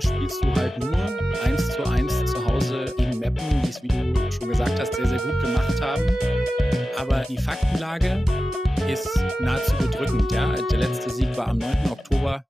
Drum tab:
HH |x-x-x-x-x-o-x-x-|x-x-x-x-x-o-x-x-|x-x-x-x-x-o-x-x-|x-x-x-x-x-o-x-x-|
SD |----o--o--o-o--o|----o--o--o-o-o-|----o--o--o-o--o|----o--o--o-o-o-|
BD |o--o---o---o---o|---o---o---o--o-|o--o---o---o---o|---o---o---o--o-|

HH |x-x-x-x-x-o-x-x-|x-x-x-x-x-o-x-x-|
SD |----o--o--o-o--o|----o--o--o-o-o-|
BD |o--o---o---o---o|---o---o---o--o-|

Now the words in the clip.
spielst du halt nur eins zu eins zu Hause gegen Meppen, die es, wie du schon gesagt hast, sehr, sehr gut gemacht haben. Aber die Faktenlage ist nahezu bedrückend. Ja, der letzte Sieg war am 9. Oktober